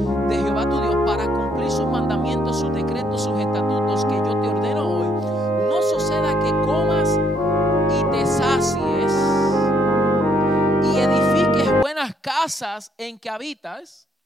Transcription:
Already playing: G#3
0.06 C#2 C#4 F4
0.42 G#4
0.79 F4
1.14 C#4 A#4
1.51 D#2 C4 D#4 G#4
1.86 F4
2.22 A#3 D#4 G4
2.60 C#4
2.96 G#2 C4 G#4
3.72 C4
4.09 D#4
4.84 F4
5.21 D#4 C5 D#5
5.58 G#4
5.94 G#1 D#4 G#4 C5
6.66 D#4 G#4 C5
7.36 G#1 F4 G#4 C#5
7.72 D#4
8.07 F1 C#4 F4 G#4
8.43 F4
8.78 G1 D#4 G4 A#4
9.14 C#4
9.49 C4 G#4 C5
9.85 A#3
10.21 D#4 G4 A#4
10.94 C4 D#4 A#4 D#5
11.30 A#3
11.65 G#1 C4 D#4 G#4 C5

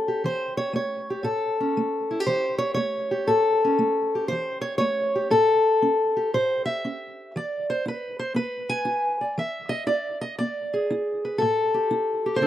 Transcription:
Already playing: A3 C#4 A4
0.08 G4
0.24 E3 C5
0.57 C#5
0.73 A3 C#5
1.10 G4
1.23 A2 A4
1.60 C#4
1.77 A3
2.11 E4
2.20 G4
2.27 E3 C5
2.58 C#5
2.74 A3 C#5
3.11 G4
3.27 A2 A4
3.64 C#4
3.79 A3
4.15 G4
4.28 E3 C5
4.61 C#5
4.78 A3 C#5
5.15 G4
5.30 A2 A4
5.82 C#4
6.17 G4
6.34 A2 C5
6.66 E5
6.85 C#4
7.36 E3 D5
7.70 C5
7.86 E4 B4
8.19 C5
8.34 B3 B4
8.69 G#5
8.85 E4
9.21 D5
9.38 E3 E5
9.69 D#5
9.87 E4 D5
10.21 D#5
10.39 B3 D5
10.74 G#4
10.90 E4
11.25 B4
11.38 A2 A4
11.74 G4
11.91 E4
12.26 G4
12.36 C5
12.41 D3 D4 A4

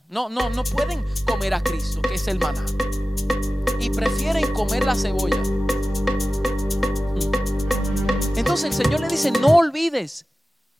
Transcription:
0.40 G1 G3 D4 G4 A#4, cross-stick, cabasa
0.53 cabasa
0.66 cabasa
0.78 cross-stick, cabasa
0.91 cabasa
1.16 cabasa
1.28 cross-stick, cabasa
1.41 cabasa
1.66 cross-stick, cabasa
1.79 cabasa
1.92 cabasa
2.04 cross-stick
2.17 cabasa
2.30 cabasa
2.41 cross-stick, cabasa
2.55 cabasa
2.67 cabasa
2.80 cross-stick, cabasa
2.92 cabasa
3.18 cabasa
3.30 cross-stick, cabasa
3.43 cabasa
3.67 cross-stick, cabasa
3.81 cabasa
3.93 cabasa
4.06 cross-stick
4.18 cabasa
4.32 cabasa
4.43 cross-stick, cabasa
4.57 cabasa
4.69 cabasa
4.81 cross-stick, cabasa
4.94 cabasa
5.19 cabasa
5.32 cross-stick, cabasa
5.44 cabasa
5.69 cross-stick, cabasa
5.83 cabasa
5.95 cabasa
6.07 cross-stick
6.20 cabasa
6.33 cabasa
6.45 cross-stick, cabasa
6.59 cabasa
6.71 cabasa
6.83 cross-stick, cabasa
6.96 cabasa
7.21 cabasa
7.33 cross-stick, cabasa
7.45 swell, cabasa
7.59 cabasa
7.71 cross-stick, cabasa
7.84 cabasa
7.97 cabasa
8.09 cross-stick
8.22 cabasa
8.35 cabasa
8.46 G3 D4 G4 A#4, cross-stick, riser, high conga, cabasa
8.60 cabasa
8.71 muted conga, high conga, cabasa
8.84 cross-stick, closed hi-hat, high conga, low conga, cabasa
8.97 cabasa
9.10 closed hi-hat, muted conga
9.22 cabasa
9.35 cross-stick, closed hi-hat, cabasa
9.47 mid tom, high conga, cabasa

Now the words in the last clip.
No, no, no pueden comer a Cristo, que es el maná. Y prefieren comer la cebolla. Hmm. Entonces el Señor le dice, no olvides,